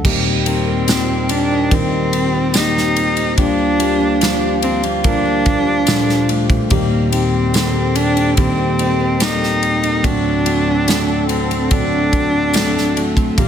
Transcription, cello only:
0, 0, Header, 1, 2, 480
1, 0, Start_track
1, 0, Tempo, 833333
1, 25, Time_signature, 4, 2, 24, 8
1, 7760, End_track
2, 0, Start_track
2, 0, Title_t, "Cello"
2, 0, Program_c, 0, 42
2, 36, Note_on_c, 0, 58, 73
2, 142, Note_off_c, 0, 58, 0
2, 276, Note_on_c, 0, 60, 82
2, 750, Note_on_c, 0, 62, 86
2, 758, Note_off_c, 0, 60, 0
2, 996, Note_on_c, 0, 60, 92
2, 1005, Note_off_c, 0, 62, 0
2, 1471, Note_on_c, 0, 63, 86
2, 1480, Note_off_c, 0, 60, 0
2, 1948, Note_off_c, 0, 63, 0
2, 1951, Note_on_c, 0, 62, 89
2, 2645, Note_off_c, 0, 62, 0
2, 2667, Note_on_c, 0, 60, 87
2, 2774, Note_off_c, 0, 60, 0
2, 2911, Note_on_c, 0, 62, 106
2, 3625, Note_on_c, 0, 57, 85
2, 3634, Note_off_c, 0, 62, 0
2, 3866, Note_on_c, 0, 58, 86
2, 3874, Note_off_c, 0, 57, 0
2, 4102, Note_off_c, 0, 58, 0
2, 4106, Note_on_c, 0, 60, 86
2, 4582, Note_on_c, 0, 62, 98
2, 4590, Note_off_c, 0, 60, 0
2, 4824, Note_off_c, 0, 62, 0
2, 4826, Note_on_c, 0, 60, 97
2, 5309, Note_on_c, 0, 63, 90
2, 5317, Note_off_c, 0, 60, 0
2, 5784, Note_on_c, 0, 62, 93
2, 5793, Note_off_c, 0, 63, 0
2, 6501, Note_off_c, 0, 62, 0
2, 6504, Note_on_c, 0, 60, 88
2, 6746, Note_on_c, 0, 62, 98
2, 6754, Note_off_c, 0, 60, 0
2, 7463, Note_on_c, 0, 57, 84
2, 7472, Note_off_c, 0, 62, 0
2, 7709, Note_on_c, 0, 58, 87
2, 7718, Note_off_c, 0, 57, 0
2, 7760, Note_off_c, 0, 58, 0
2, 7760, End_track
0, 0, End_of_file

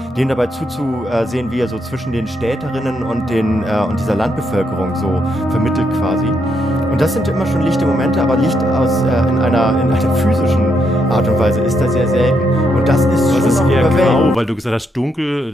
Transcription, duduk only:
0, 0, Header, 1, 2, 480
1, 0, Start_track
1, 0, Tempo, 500000
1, 13772, End_track
2, 0, Start_track
2, 0, Title_t, "Duduk"
2, 0, Program_c, 0, 69
2, 0, Note_on_c, 0, 58, 78
2, 106, Note_off_c, 0, 58, 0
2, 137, Note_on_c, 0, 60, 70
2, 1597, Note_off_c, 0, 60, 0
2, 2129, Note_on_c, 0, 60, 77
2, 3146, Note_on_c, 0, 58, 69
2, 3160, Note_off_c, 0, 60, 0
2, 4140, Note_on_c, 0, 60, 81
2, 4154, Note_off_c, 0, 58, 0
2, 5137, Note_on_c, 0, 63, 92
2, 5151, Note_off_c, 0, 60, 0
2, 6119, Note_off_c, 0, 63, 0
2, 6125, Note_on_c, 0, 61, 75
2, 6816, Note_off_c, 0, 61, 0
2, 7086, Note_on_c, 0, 61, 92
2, 8100, Note_on_c, 0, 60, 71
2, 8115, Note_off_c, 0, 61, 0
2, 11136, Note_off_c, 0, 60, 0
2, 12048, Note_on_c, 0, 63, 58
2, 12163, Note_on_c, 0, 61, 77
2, 12178, Note_off_c, 0, 63, 0
2, 13181, Note_on_c, 0, 60, 77
2, 13195, Note_off_c, 0, 61, 0
2, 13772, Note_off_c, 0, 60, 0
2, 13772, End_track
0, 0, End_of_file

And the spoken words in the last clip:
dem dabei zuzusehen, wie er so zwischen den Städterinnen und den äh, und dieser Landbevölkerung so vermittelt quasi. Und das sind immer schon lichte Momente, aber Licht aus äh, in einer in einer physischen Art und Weise ist da sehr selten. Und das ist aber schon es ist eher grau, weil du gesagt hast, dunkel.